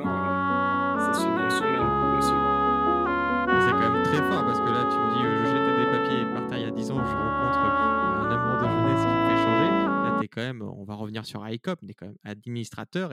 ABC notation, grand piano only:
X:1
M:4/4
L:1/16
Q:1/4=70
K:F#m
V:1 name="Grand piano"
F,, C B, C A, F, C A, C,, C B, C B, ^E C B, | F,, C B, C A, F C A, C, C B, C A, F C A, | D,, D C D A, F, D A, A,,, C B, C A, =G, C A, |]